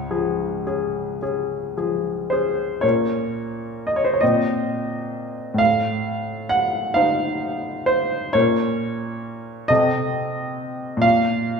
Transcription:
Already playing: C#2 C#5
0.11 F3 G#4
0.67 C#4 G#4
1.22 C#4 G#4
1.77 F3 G#4
2.30 C#4 G#4 C5
2.81 A#2 C#4 A#4 C#5
3.87 D#5
3.96 C#5
4.05 C5
4.14 C#5
4.21 A#2 C4 C5 D#5
5.54 A2
5.58 F5
6.49 F#5
6.94 D#4 C5 F5
7.86 C5
8.33 A#2 C#4 A#4 C#5
9.68 C3 C4 A4 D#5
10.97 A#2
11.02 F5

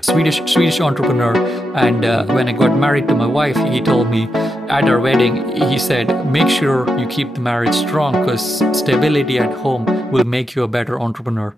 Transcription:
0.08 F#3 B3 D4 F#4
0.55 F#3 B3 D4 F#4
1.03 F#3 B3 D4 F#4
1.34 F#3 B3 D4 F#4
1.82 F#3 B3 D4 F#4
2.29 F#3 B3 D4 F#4
2.61 E3 A3 C#4 E4
3.08 E3 A3 C#4 E4
3.55 E3 A3 C#4 E4
3.87 E3 A3 C#4 E4
4.34 E3 A3 C#4 E4
4.82 E3 A3 C#4 E4
5.13 F#3 A#3 C#4 F#4
5.61 F#3 A#3 C#4 F#4
6.08 F#3 A#3 C#4 F#4
6.40 F#3 A#3 C#4 F#4
6.87 F#3 A#3 C#4 F#4
7.66 F#3 A3 D4 F#4
8.13 F#3 A3 D4 F#4
8.61 F#3 A3 D4 F#4
8.92 F#3 A3 D4 F#4
9.40 F#3 A3 D4 F#4
9.87 F#3 A3 D4 F#4
10.18 F#3 B3 D4 F#4

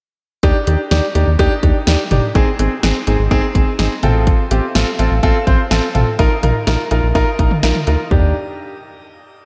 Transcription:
0.43 D#2 D4 D#4 G4, kick, closed hi-hat
0.67 D#2 D4 D#4 G4, closed hi-hat
0.91 D#2 D4 D#4 G4, snare, closed hi-hat
1.15 D#2 D4 D#4 G4, closed hi-hat
1.27 D#2
1.39 D#2 D4 D#4 G4, kick, closed hi-hat
1.63 D#2 D4 D#4 G4, kick, closed hi-hat
1.87 D#2 D4 D#4 G4, snare, closed hi-hat
2.11 G1 D4 D#4 G4, closed hi-hat, mid tom
2.35 G#1 C4 D#4 G#4, kick, closed hi-hat
2.59 G#1 C4 D#4 G#4, closed hi-hat
2.83 G#1 C4 D#4 G#4, snare, closed hi-hat
3.07 G#1 C4 D#4 G#4, closed hi-hat
3.19 G#1
3.31 G#1 C4 D#4 G#4, kick, closed hi-hat
3.55 G#1 C4 D#4 G#4, kick, closed hi-hat
3.79 G#1 C4 D#4 G#4 D#5, snare, closed hi-hat
4.03 A1 C4 F4 A4 G5, closed hi-hat, mid tom
4.27 kick, closed hi-hat
4.51 A1 C4 F4 G4, closed hi-hat
4.75 A1 C4 F4 A4, snare, closed hi-hat
4.99 A1 C4 F4 A4, closed hi-hat
5.11 A1
5.23 A1 C4 F4 A4, kick, closed hi-hat
5.47 A1 C4 F4 C5, kick, closed hi-hat
5.71 A1 C4 F4 A4, snare, closed hi-hat
5.95 A1 C4 F4 A4, closed hi-hat, mid tom
6.19 A#1 D#4 F4 A#4, kick, closed hi-hat
6.43 A#1 D#4 F4 A#4, closed hi-hat, mid tom
6.67 A#1 D#4 F4 A#4, snare, closed hi-hat
6.91 A#1 D#4 F4 A#4, closed hi-hat
7.03 A#1
7.15 A#1 D#4 F4 A#4, kick, closed hi-hat
7.39 A#1 D#4 F4 A#4, kick, closed hi-hat
7.51 mid tom
7.63 A#1 D#4 F4 A#4, snare, closed hi-hat
7.75 mid tom
7.87 D2 D#4 F4 A#4, closed hi-hat
8.11 D#2 D4 D#4 G4, kick, floor tom

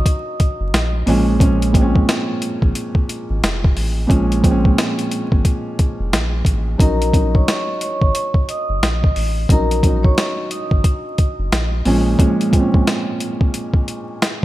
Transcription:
Already playing: F#3 C#4 D#4 D#5 D#6
0.06 kick, closed hi-hat
0.40 kick, closed hi-hat
0.60 F#1
0.73 A#1, snare, closed hi-hat
1.06 A#1 A#2 F3 G#3 C#4, open hi-hat
1.39 A#2 F3 G#3 C#4, kick, closed hi-hat
1.62 closed hi-hat
1.72 A#2 F3 G#3 C4, kick, closed hi-hat
1.81 C#4
1.96 kick
2.09 snare, closed hi-hat
2.42 closed hi-hat
2.62 A#1, kick
2.75 closed hi-hat
2.95 kick
3.09 closed hi-hat
3.30 G#1
3.42 F1, snare, closed hi-hat
3.64 kick
3.76 A1, open hi-hat
4.07 A#1 A#2 F3 G#3 C#4, kick, closed hi-hat
4.32 closed hi-hat
4.42 A#2 F3 G#3 C4, kick, closed hi-hat
4.51 C#4
4.65 kick
4.78 snare, closed hi-hat
4.99 closed hi-hat
5.11 closed hi-hat
5.32 G#1, kick
5.45 kick, closed hi-hat
5.79 kick, closed hi-hat
5.99 F1
6.12 A#1, snare, closed hi-hat
6.45 A1, kick, closed hi-hat
6.78 A#1 F#3 C#4 D#4 A#4 A#5, kick, closed hi-hat
7.02 closed hi-hat
7.12 F#3 C#4 D#4, kick, closed hi-hat
7.35 C#5 C#6, kick
7.48 snare, closed hi-hat
7.81 C#5 C#6, closed hi-hat
8.02 G#1, kick
8.15 closed hi-hat
8.34 kick
8.49 D#5 D#6, closed hi-hat
8.69 F#1
8.82 A#1, snare, closed hi-hat
9.04 kick
9.16 A1, open hi-hat
9.49 A#1 F#3 C#4 D#4 A#4 A#5, kick, closed hi-hat
9.71 closed hi-hat
9.83 F#3 C#4 D#4, kick, closed hi-hat
10.03 C#5 C#6, kick
10.18 snare, closed hi-hat
10.50 D#5 D#6, closed hi-hat
10.71 G#1, kick
10.84 kick, closed hi-hat
11.18 kick, closed hi-hat
11.39 F#1
11.52 A#1, snare, closed hi-hat
11.85 A#1 A#2 F3 G#3 C#4, open hi-hat
12.18 A#2 F3 G#3 C#4, kick, closed hi-hat
12.41 closed hi-hat
12.51 A#2 F3 G#3 C4, kick, closed hi-hat
12.60 C#4
12.74 kick
12.87 snare, closed hi-hat
13.20 closed hi-hat
13.41 kick
13.54 closed hi-hat
13.74 kick
13.88 closed hi-hat
14.22 snare, closed hi-hat

